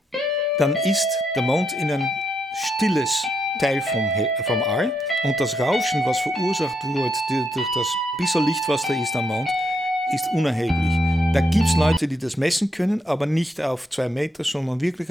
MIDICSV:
0, 0, Header, 1, 3, 480
1, 0, Start_track
1, 0, Key_signature, 1, "minor"
1, 0, Tempo, 620476
1, 587, Time_signature, 4, 2, 24, 8
1, 9260, End_track
2, 0, Start_track
2, 0, Title_t, "Electric slide guitar"
2, 0, Program_c, 0, 29
2, 109, Note_on_c, 0, 74, 46
2, 581, Note_off_c, 0, 74, 0
2, 585, Note_on_c, 0, 76, 55
2, 1034, Note_off_c, 0, 76, 0
2, 1062, Note_on_c, 0, 79, 49
2, 1513, Note_off_c, 0, 79, 0
2, 1553, Note_on_c, 0, 79, 49
2, 1999, Note_off_c, 0, 79, 0
2, 2038, Note_on_c, 0, 81, 55
2, 2504, Note_off_c, 0, 81, 0
2, 2507, Note_on_c, 0, 79, 57
2, 2992, Note_on_c, 0, 76, 51
2, 3001, Note_off_c, 0, 79, 0
2, 3462, Note_on_c, 0, 74, 48
2, 3484, Note_off_c, 0, 76, 0
2, 3914, Note_off_c, 0, 74, 0
2, 3947, Note_on_c, 0, 76, 56
2, 4429, Note_on_c, 0, 78, 60
2, 4442, Note_off_c, 0, 76, 0
2, 4917, Note_on_c, 0, 81, 59
2, 4923, Note_off_c, 0, 78, 0
2, 5362, Note_off_c, 0, 81, 0
2, 5389, Note_on_c, 0, 81, 62
2, 5863, Note_off_c, 0, 81, 0
2, 5866, Note_on_c, 0, 83, 67
2, 6317, Note_off_c, 0, 83, 0
2, 6363, Note_on_c, 0, 81, 68
2, 6837, Note_off_c, 0, 81, 0
2, 6840, Note_on_c, 0, 79, 54
2, 7319, Note_off_c, 0, 79, 0
2, 7322, Note_on_c, 0, 78, 55
2, 8005, Note_off_c, 0, 78, 0
2, 8272, Note_on_c, 0, 79, 65
2, 8960, Note_off_c, 0, 79, 0
2, 8981, Note_on_c, 0, 81, 62
2, 9221, Note_off_c, 0, 81, 0
2, 9224, Note_on_c, 0, 83, 70
2, 9260, Note_off_c, 0, 83, 0
2, 9260, End_track
3, 0, Start_track
3, 0, Title_t, "Picked electric bass"
3, 0, Program_c, 1, 34
3, 8277, Note_on_c, 1, 40, 49
3, 9260, Note_off_c, 1, 40, 0
3, 9260, End_track
0, 0, End_of_file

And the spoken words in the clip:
dann ist der Mond in ein stilles Teil vom, vom All und das Rauschen, was verursacht wird durch das bisschen Licht, was da ist am Mond, ist unerheblich. Da gibt es Leute, die das messen können, aber nicht auf zwei Meter, sondern wirklich